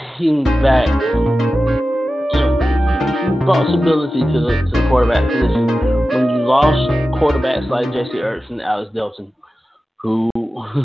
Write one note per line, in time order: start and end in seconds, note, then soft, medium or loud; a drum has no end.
0.45 0.80 A#1 loud
0.45 0.61 C#4 medium
0.45 0.77 C#4 medium
0.45 0.77 D#4 medium
0.45 0.62 D#4 medium
0.45 0.77 G#4 medium
0.45 0.62 G#4 loud
0.45 0.77 C5 medium
0.45 0.62 C5 loud
0.72 0.85 C#4 medium
0.72 0.85 D#4 medium
0.72 0.85 G#4 medium
0.72 0.85 C5 medium
0.85 0.97 C#2 medium
0.85 0.92 C4 medium
0.85 0.98 C#4 soft
0.85 1.27 D#4 medium
0.85 0.99 D#4 medium
0.85 1.27 G#4 medium
0.85 0.99 G#4 medium
0.85 1.28 C5 medium
0.85 0.98 C#5 medium
0.92 1.30 C#4 medium
0.99 1.15 C#4 medium
0.99 1.13 D#4 medium
0.99 1.12 G#4 medium
0.99 1.55 A#4 medium
0.99 1.12 C5 medium
1.13 1.24 A#1 loud
1.13 muted clean electric guitar stroke soft
1.26 1.49 A#2 medium
1.26 muted clean electric guitar stroke soft
1.39 2.22 C#4 medium
1.39 1.52 C#4 medium
1.39 2.22 D#4 medium
1.39 1.52 D#4 medium
1.39 2.22 G#4 medium
1.39 1.52 G#4 medium
1.39 1.52 C5 medium
1.39 2.22 C5 medium
1.53 1.76 A#1 medium
1.53 2.09 C5 medium
1.53 muted clean electric guitar stroke soft
1.66 1.79 C#4 medium
1.66 1.79 D#4 medium
1.66 1.79 G#4 medium
1.66 1.80 C#5 medium
1.80 muted clean electric guitar stroke soft
1.93 muted clean electric guitar stroke soft
2.06 2.62 D5 loud
2.06 muted clean electric guitar stroke soft
2.20 muted clean electric guitar stroke soft
2.33 2.56 C2 medium
2.33 2.87 D4 medium
2.33 2.49 D#4 medium
2.33 2.87 D#4 medium
2.33 2.87 F4 medium
2.33 2.46 F4 medium
2.33 2.87 A#4 medium
2.33 2.46 A#4 medium
2.33 2.45 D5 medium
2.46 muted clean electric guitar stroke soft
2.59 2.94 C2 loud
2.59 2.76 D#4 medium
2.59 2.76 F4 medium
2.59 2.76 A#4 medium
2.59 2.77 D5 loud
2.59 3.41 G5 loud
2.87 2.99 D#4 medium
2.87 3.00 F4 medium
2.87 2.99 A#4 medium
2.87 2.99 D5 medium
3.00 3.12 C#2 medium
3.00 3.42 D4 medium
3.00 3.42 D#4 medium
3.00 3.12 D#4 medium
3.00 3.42 F4 medium
3.00 3.13 F4 medium
3.00 3.07 A4 medium
3.00 3.13 A#4 medium
3.00 3.12 D#5 medium
3.07 3.45 A#4 medium
3.13 3.29 D#4 medium
3.13 3.27 F4 medium
3.13 3.27 A#4 medium
3.13 3.26 D5 medium
3.27 3.39 C2 medium
3.27 muted clean electric guitar stroke soft
3.41 3.63 C3 medium
3.41 muted clean electric guitar stroke soft
3.53 4.36 D4 medium
3.53 4.37 D#4 medium
3.53 3.66 D#4 medium
3.53 4.37 F4 medium
3.53 3.67 F4 medium
3.53 4.37 A#4 loud
3.53 3.67 A#4 medium
3.53 3.66 D5 medium
3.68 3.90 F2 medium
3.68 muted clean electric guitar stroke medium
3.81 3.93 D#4 medium
3.81 3.93 F4 medium
3.81 3.94 A#4 medium
3.81 3.95 D#5 medium
3.94 muted clean electric guitar stroke soft
4.07 muted clean electric guitar stroke medium
4.21 4.43 D#2 loud
4.21 muted clean electric guitar stroke soft
4.34 muted clean electric guitar stroke medium
4.48 4.70 F1 loud
4.48 4.63 D#4 medium
4.48 4.61 F4 medium
4.48 4.60 A#4 loud
4.48 4.60 D5 loud
4.61 muted clean electric guitar stroke soft
4.74 5.08 A#1 loud
4.74 4.90 C#4 medium
4.74 5.05 C#4 medium
4.74 5.05 D#4 medium
4.74 4.90 G#4 loud
4.74 5.06 G#4 medium
4.74 5.06 C5 loud
4.74 4.91 C5 medium
4.74 4.91 D#5 loud
5.01 5.14 C#4 medium
5.01 5.14 G#4 medium
5.01 5.14 C5 medium
5.01 5.14 D#5 medium
5.14 5.26 C#2 medium
5.14 5.56 C#4 medium
5.14 5.27 C#4 medium
5.14 5.56 D#4 medium
5.14 5.56 G#4 medium
5.14 5.28 G#4 medium
5.14 5.56 C5 medium
5.14 5.27 C5 medium
5.14 5.27 F5 medium
5.28 5.44 C#4 medium
5.28 5.42 G#4 medium
5.28 5.84 A#4 medium
5.28 5.41 C5 loud
5.28 5.41 D#5 medium
5.41 5.53 A#1 loud
5.41 muted clean electric guitar stroke medium
5.55 5.77 A#2 medium
5.55 muted clean electric guitar stroke soft
5.68 6.51 C#4 medium
5.68 5.81 C#4 medium
5.68 6.51 D#4 medium
5.68 6.51 G#4 medium
5.68 5.81 G#4 soft
5.68 5.81 C5 medium
5.68 6.51 C5 medium
5.68 5.80 D#5 medium
5.82 6.04 A#1 loud
5.82 6.12 C5 loud
5.82 muted clean electric guitar stroke soft
5.95 muted clean electric guitar stroke medium
6.08 6.24 C#4 medium
6.08 6.22 G#4 medium
6.08 6.21 C5 medium
6.08 6.20 D#5 medium
6.08 6.38 D#5 loud
6.22 muted clean electric guitar stroke soft
6.35 6.78 D5 loud
6.35 muted clean electric guitar stroke soft
6.48 muted clean electric guitar stroke soft
6.62 6.85 C2 loud
6.62 7.15 C4 medium
6.62 7.16 D#4 medium
6.62 6.78 D#4 medium
6.62 7.16 F4 medium
6.62 6.75 F4 medium
6.62 7.16 A#4 medium
6.62 6.75 A#4 medium
6.62 6.74 D5 medium
6.75 7.30 D#5 loud
6.75 muted clean electric guitar stroke soft
6.88 7.23 C2 loud
6.88 7.04 D#4 medium
6.88 7.05 F4 medium
6.88 7.05 A#4 medium
6.88 7.05 D5 medium
7.15 7.28 D#4 medium
7.15 7.28 F4 medium
7.15 7.28 A#4 medium
7.15 7.28 D5 medium
7.29 7.40 C#2 medium
7.29 7.70 D4 medium
7.29 7.70 D#4 medium
7.29 7.41 D#4 medium
7.29 7.70 F4 medium
7.29 7.42 F4 medium
7.29 7.42 A#4 medium
7.29 7.71 A#4 medium
7.29 7.41 D#5 medium
7.42 7.58 D#4 medium
7.42 7.56 F4 medium
7.42 7.55 A#4 medium
7.42 7.54 D5 medium
7.56 7.67 C2 loud
7.56 muted clean electric guitar stroke soft
7.69 7.92 C3 medium
7.69 muted clean electric guitar stroke soft
7.83 8.65 D4 medium
7.83 8.65 D#4 medium
7.83 7.95 D#4 soft
7.83 8.65 F4 medium
7.83 7.96 F4 medium
7.83 8.66 G4 loud
7.83 7.95 A#4 medium
7.83 7.95 D5 medium
7.96 8.07 C3 loud
7.96 muted clean electric guitar stroke soft
8.09 8.22 D#4 medium
8.09 8.23 F4 medium
8.09 8.23 A#4 medium
8.09 8.24 D#5 medium
8.23 8.34 C3 loud
8.23 muted clean electric guitar stroke soft
8.36 8.48 C2 medium
8.36 muted clean electric guitar stroke soft
8.50 8.61 G1 loud
8.50 muted clean electric guitar stroke soft
8.63 muted clean electric guitar stroke soft
8.76 8.88 F1 medium
8.76 8.92 D#4 medium
8.76 8.90 F4 medium
8.76 8.90 A#4 medium
8.76 8.89 D5 medium
8.90 9.01 G1 medium
8.90 muted clean electric guitar stroke soft